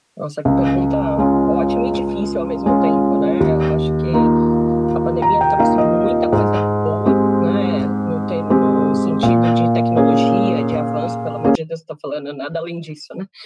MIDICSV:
0, 0, Header, 1, 2, 480
1, 0, Start_track
1, 0, Tempo, 733496
1, 297, Time_signature, 4, 2, 24, 8
1, 7560, End_track
2, 0, Start_track
2, 0, Title_t, "Felt piano"
2, 0, Program_c, 0, 0
2, 295, Note_on_c, 0, 37, 41
2, 403, Control_c, 0, 64, 127
2, 774, Note_on_c, 0, 56, 31
2, 781, Note_on_c, 0, 61, 27
2, 783, Note_on_c, 0, 65, 35
2, 1246, Note_off_c, 0, 56, 0
2, 1249, Note_off_c, 0, 61, 0
2, 1250, Note_off_c, 0, 65, 0
2, 1740, Note_on_c, 0, 56, 31
2, 1742, Note_on_c, 0, 61, 31
2, 1746, Note_on_c, 0, 65, 35
2, 2198, Note_off_c, 0, 37, 0
2, 2209, Note_off_c, 0, 56, 0
2, 2210, Note_off_c, 0, 61, 0
2, 2212, Note_off_c, 0, 65, 0
2, 2227, Note_on_c, 0, 39, 44
2, 2233, Control_c, 0, 64, 0
2, 2342, Control_c, 0, 64, 127
2, 2706, Note_on_c, 0, 58, 34
2, 2708, Note_on_c, 0, 65, 37
2, 2709, Note_on_c, 0, 63, 31
2, 3171, Note_off_c, 0, 58, 0
2, 3172, Note_off_c, 0, 65, 0
2, 3173, Note_off_c, 0, 63, 0
2, 3417, Note_on_c, 0, 82, 47
2, 3532, Note_off_c, 0, 82, 0
2, 3539, Note_on_c, 0, 79, 45
2, 3652, Note_off_c, 0, 79, 0
2, 3659, Note_on_c, 0, 58, 35
2, 3660, Note_on_c, 0, 63, 32
2, 3661, Note_on_c, 0, 77, 48
2, 3665, Note_on_c, 0, 65, 38
2, 3773, Note_off_c, 0, 77, 0
2, 3783, Note_on_c, 0, 75, 44
2, 4114, Note_off_c, 0, 39, 0
2, 4114, Note_off_c, 0, 75, 0
2, 4123, Note_off_c, 0, 58, 0
2, 4123, Note_off_c, 0, 63, 0
2, 4126, Note_off_c, 0, 65, 0
2, 4138, Note_on_c, 0, 44, 49
2, 4149, Control_c, 0, 64, 0
2, 4261, Control_c, 0, 64, 127
2, 4618, Note_on_c, 0, 56, 37
2, 4621, Note_on_c, 0, 60, 32
2, 4621, Note_on_c, 0, 67, 41
2, 5077, Note_off_c, 0, 56, 0
2, 5078, Note_off_c, 0, 60, 0
2, 5078, Note_off_c, 0, 67, 0
2, 5564, Note_on_c, 0, 56, 36
2, 5564, Note_on_c, 0, 60, 34
2, 5568, Note_on_c, 0, 67, 41
2, 6016, Note_off_c, 0, 44, 0
2, 6028, Note_off_c, 0, 56, 0
2, 6028, Note_off_c, 0, 60, 0
2, 6030, Note_off_c, 0, 67, 0
2, 6039, Note_on_c, 0, 46, 52
2, 6051, Control_c, 0, 64, 0
2, 6160, Control_c, 0, 64, 127
2, 6520, Note_on_c, 0, 58, 38
2, 6521, Note_on_c, 0, 61, 34
2, 6526, Note_on_c, 0, 68, 43
2, 6988, Note_off_c, 0, 58, 0
2, 6989, Note_off_c, 0, 61, 0
2, 6991, Note_off_c, 0, 68, 0
2, 7488, Note_on_c, 0, 58, 37
2, 7490, Note_on_c, 0, 68, 41
2, 7494, Note_on_c, 0, 61, 34
2, 7560, Note_off_c, 0, 46, 0
2, 7560, Note_off_c, 0, 58, 0
2, 7560, Note_off_c, 0, 61, 0
2, 7560, Note_off_c, 0, 68, 0
2, 7560, End_track
0, 0, End_of_file